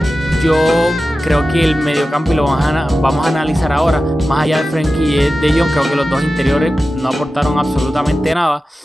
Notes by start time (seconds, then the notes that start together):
Already playing: C#2 E3 B3 C#4 F#4 G#4 C#5
0.01 B4, kick, closed hi-hat
0.20 closed hi-hat
0.32 E3 B3 C#4 F#4, kick, closed hi-hat
0.36 A#4
0.52 C5, closed hi-hat
0.64 A#1 A#2 A#3 D4 F#4 G#4, closed hi-hat
0.69 cross-stick
0.85 A#1, cross-stick, closed hi-hat
0.98 D2 A#4, closed hi-hat
1.19 F#4, closed hi-hat
1.29 D#2 D#3 A#3 C#4 F#4 F5, kick, closed hi-hat
1.61 kick, closed hi-hat
1.81 closed hi-hat
1.94 cross-stick, closed hi-hat
2.13 closed hi-hat
2.26 C#2 D#3 A#3 C#4 F4 D#5, kick, closed hi-hat
2.30 F#4
2.46 F#5, closed hi-hat
2.59 F5, kick, closed hi-hat
2.80 D#5
2.89 D#3 A#3 C#4 F4 F#5, kick, closed hi-hat
2.94 F#4
3.09 G#5, closed hi-hat
3.23 F#5, cross-stick, closed hi-hat
3.43 A#1 G#5, cross-stick
3.56 D2 A#5, kick, cross-stick, closed hi-hat
3.77 closed hi-hat
3.86 D#2 D#3 A#3 C#4 E4 G4, kick, closed hi-hat
4.20 kick, closed hi-hat
4.40 closed hi-hat
4.52 G4, cross-stick, closed hi-hat
4.71 closed hi-hat
4.84 C#2 D#3 A#3 C#4 E4 G#4 A#4, kick, closed hi-hat
5.05 closed hi-hat
5.17 A#4, kick, closed hi-hat
5.48 D#3 A#3 C#4 E4 A#4, kick, closed hi-hat
5.53 A#4
5.68 closed hi-hat
5.82 cross-stick, closed hi-hat
6.02 A#1
6.15 A#1 A4, closed hi-hat
6.36 closed hi-hat
6.45 B1 B2 B3 C#4 D#4 G#4, kick, closed hi-hat
6.55 A4
6.78 kick, closed hi-hat
6.98 closed hi-hat
7.11 cross-stick, closed hi-hat
7.42 B1 B2 B3 C#4 D#4 A4, kick, closed hi-hat
7.63 closed hi-hat
7.76 kick, closed hi-hat
7.94 B2, closed hi-hat
8.05 B1 B2 B3 C#4, kick, closed hi-hat
8.10 D#4 G#4
8.26 C#2, closed hi-hat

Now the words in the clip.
yo creo que el mediocampo, y lo vamos a, analizar ahora, más allá de Frankie y de Jong, creo que los dos interiores no aportaron absolutamente nada.